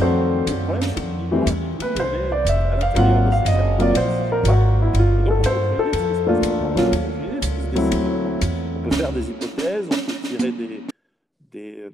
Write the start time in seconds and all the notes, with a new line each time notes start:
Already playing: F2
0.01 C4 F#4 A4 C5
0.47 F#2, hi-hat pedal, ride
0.81 snare, ride
0.97 F2, ride
1.31 E3 G3 A3 C4
1.46 E2, hi-hat pedal, ride
1.80 B4, muted upright bass stroke, ride
1.95 C2, ride
2.00 C5
2.32 D5
2.45 F1 E5, hi-hat pedal, ride
2.81 F5, ride
2.95 G#1 F#3 A#3 C4 F4 F#5, ride
3.32 F5
3.45 F#1 D#5, hi-hat pedal, ride
3.78 F#3 A#3 C4 F4 D5, ride
3.94 A#1 C5, ride
4.32 A#4
4.43 G#1, hi-hat pedal, ride
4.48 F#4
4.82 E4
4.93 G1, ride
4.99 F4
5.30 A4
5.43 G2 C5, hi-hat pedal, ride
5.77 A4, muted upright bass stroke
5.93 F2, ride
6.27 A3 A#3 D4 F4
6.42 E2, hi-hat pedal, ride
6.59 D2
6.75 A#1 F#3 A#3 C#4 F4, snare, ride
6.92 D#2, ride
7.26 muted upright bass stroke
7.42 C#2, hi-hat pedal, ride
7.75 F#3 A3 C4 E4, ride
7.92 D2, ride
8.41 E2, hi-hat pedal, ride
8.90 C#2, snare
9.41 snare, hi-hat pedal
9.58 snare
9.91 snare
10.08 snare
10.24 snare
10.39 hi-hat pedal, high tom